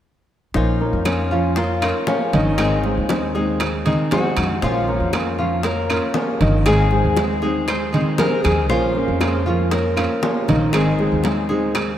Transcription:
0.54 A#1 F3 A#3 C#4 D#4 F4 F5, high bongo, high conga
0.80 A#3 A#4 C#5, high conga
0.93 F2
1.05 F3 A#3 C#4 F4, high bongo, high conga, high timbale, low timbale, claves
1.31 F3 A#3 C#4 F4 F5, high conga
1.56 A#3 F4 A#4 C#5, muted nylon-string guitar stroke, high bongo, high conga, high timbale
1.82 A#3 C#4 D#4 F4 A#4 C#5, high conga, high timbale, claves
2.07 F3 A#3 C#4 F4, high bongo, low bongo, high conga, low timbale
2.33 G1 D#3 D#4 D#5, high conga, high timbale
2.58 G#1 D#3 G#3 C4 D#4 G#4, high bongo, high timbale, claves
2.84 G#3 G#4 C5, high bongo, high conga
2.97 D#2
3.09 G#3 C4 D#4 G#4, high bongo, high conga, high timbale, low timbale
3.35 G#3 C4 D#4 G#4 C5, high bongo, high conga
3.60 muted nylon-string guitar stroke, high bongo, high conga, high timbale, claves
3.85 D#3 G#3 C4 D#4 G#4 D#5, high conga, high timbale
4.11 G#3 C4 D#4 F#4 G#4 C5, high bongo, low bongo, high conga, high timbale, low timbale
4.37 F2, high bongo, high conga, high timbale, claves
4.62 A#1 F3 A#3 C#4 F4 F5, high bongo, high conga
4.88 A#3 A#4 C#5, high conga
5.00 F2
5.13 F3 A#3 C#4 F4, high bongo, high conga, high timbale, low timbale, claves
5.38 F3 A#3 C#4 F4 F5, high conga
5.63 A#3 A#4 C#5, muted nylon-string guitar stroke, high bongo, high conga, high timbale
5.90 A#3 C#4 F4 A#4 C#5, high conga, high timbale, claves
6.14 F3 A#3 C#4 F4, high bongo, low bongo, high conga, low timbale
6.41 G1 D#3 D#4 D#5, high conga, high timbale
6.66 G#1 D#3 G#3 C4 D#4 G#4, high bongo, high timbale, claves
6.91 G#3 G#4 C5, high bongo, high conga
7.05 D#2
7.17 G#3 C4 D#4 G#4, high bongo, high conga, high timbale, low timbale
7.42 G#3 C4 D#4 G#4 C5, high bongo, high conga
7.68 C5, muted nylon-string guitar stroke, high bongo, high conga, high timbale, claves
7.93 D#3 G#3 C4 D#4 G#4 D#5, high timbale
8.18 G#3 C4 D#4 G#4 A#4 C5, high bongo, low bongo, high conga, high timbale, low timbale
8.44 D#2 G#4, high bongo, high conga, high timbale, claves
8.69 A#1 F3 A#3 C#4 F4 C5 F5, high bongo
8.95 A#3 C#4 A#4, high conga
9.08 F2
9.20 F3 A#3 C#4 F4, high bongo, high conga, high timbale, low timbale, claves
9.46 F3 A#3 C#4 F4 F5, high conga
9.71 A#3 A#4 C#5, muted nylon-string guitar stroke, high bongo, high conga, high timbale
9.97 A#3 C#4 F4 A#4 C#5, high conga, high timbale, claves
10.22 F3 A#3 C#4 F4, high bongo, low bongo, high conga, low timbale
10.48 A#1 D#3 D#4 D#5, high conga, high timbale
10.73 G#1 D#3 G#3 C4 D#4 G#4, high bongo, high conga, high timbale, claves
10.99 G#3 G#4 C5, high bongo, high conga
11.12 D#2
11.24 G#3 C4 D#4 G#4, high bongo, high conga, high timbale, low timbale
11.49 G#3 C4 D#4 G#4 C5, high bongo, high conga
11.75 muted nylon-string guitar stroke, high bongo, high conga, high timbale, claves

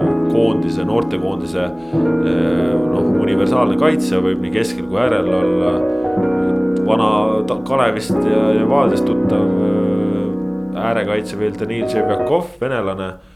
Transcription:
Already playing: C#5
0.01 E3 B3 C#4
0.05 D#4 G#4
1.93 E3 B3 C#4
1.97 D#4 A4
2.05 A#4
2.58 F#4 D#5
2.73 D#4 B4
2.96 B3 G#4
3.08 F#3 B3 C#4
3.13 D#4 A#4
5.04 D#4 B4
5.28 C#5
5.42 D#4 B4
5.66 F#4 D#5
5.81 C#5
6.04 A#4 F#5
6.17 F#3 B3 C#4
6.21 D#4 A#4
8.09 F#3 B3 C#4
8.14 D#4 G#4
8.86 F#3 B3 C#4
8.90 D#4 B4
9.24 F#3 B3 C#4
9.28 D#4 A#4
11.81 F#4 D#5
11.96 A#4 F#5
12.19 F#4 D#5

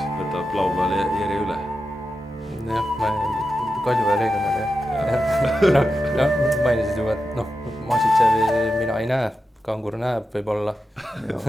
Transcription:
Already playing: D2
0.07 A5
2.70 B5
2.99 A5
3.08 B5
3.17 D2 A5
3.25 B5
3.33 A5
3.41 B5
3.50 A5
3.59 B5
3.68 A5
3.75 B5
3.84 A5
4.17 G5
4.83 E5
5.65 D5
7.91 A5
8.49 D5

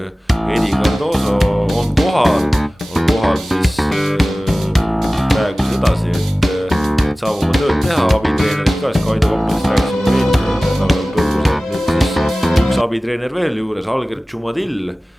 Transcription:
0.29 A1, kick, closed hi-hat
0.56 open hi-hat, muted conga
0.72 C2, closed hi-hat
0.84 kick, snare, closed hi-hat, high conga
1.12 C2, open hi-hat
1.26 closed hi-hat
1.40 A1, kick, closed hi-hat, muted conga
1.69 G1, open hi-hat, muted conga
1.83 closed hi-hat
1.97 kick, snare, closed hi-hat, high conga
2.25 D2, open hi-hat, high conga
2.39 closed hi-hat
2.53 D2, kick, closed hi-hat
2.79 open hi-hat, muted conga
2.95 E2, closed hi-hat
3.08 kick, snare, closed hi-hat, high conga
3.23 D2
3.36 open hi-hat
3.50 F#2, closed hi-hat
3.63 kick, closed hi-hat, muted conga
3.78 D2
3.91 D3, open hi-hat, muted conga
4.06 closed hi-hat
4.19 kick, snare, closed hi-hat, high conga
4.47 G#1, open hi-hat, high conga
4.62 closed hi-hat
4.75 A1, kick, closed hi-hat, muted conga
5.02 open hi-hat, muted conga
5.17 C2, closed hi-hat
5.30 kick, snare, closed hi-hat, high conga
5.58 C2, open hi-hat
5.72 closed hi-hat
5.85 A1, kick, closed hi-hat, muted conga
6.14 G1, open hi-hat, muted conga
6.27 closed hi-hat
6.43 kick, snare, closed hi-hat, high conga
6.70 D2, open hi-hat, high conga
6.84 closed hi-hat
6.98 D2, kick, closed hi-hat
7.25 open hi-hat, muted conga
7.41 E2, closed hi-hat
7.53 kick, snare, closed hi-hat, high conga
7.69 D2
7.81 open hi-hat, low conga
7.96 F#2, closed hi-hat
8.09 kick, closed hi-hat, muted conga
8.25 D2
8.38 D3, open hi-hat, muted conga, low conga
8.51 closed hi-hat
8.66 kick, snare, closed hi-hat, high conga
8.94 G#1, open hi-hat, high conga
9.08 closed hi-hat
9.22 A1 G3 C4 B4, kick, closed hi-hat
9.49 open hi-hat, muted conga
9.64 C2, closed hi-hat
9.77 kick, snare, closed hi-hat, high conga
10.05 C2, open hi-hat
10.19 closed hi-hat
10.33 A1, kick, closed hi-hat, muted conga
10.61 G1, open hi-hat, muted conga
10.75 closed hi-hat
10.90 kick, snare, closed hi-hat, high conga
11.17 D2 F#3 E4 C5, open hi-hat, high conga
11.31 closed hi-hat
11.45 D2, kick, closed hi-hat, muted conga
11.72 open hi-hat, muted conga
11.88 E2, closed hi-hat
12.01 kick, snare, closed hi-hat, high conga
12.16 D2
12.29 open hi-hat
12.43 E2, closed hi-hat
12.56 C2, kick, closed hi-hat, muted conga

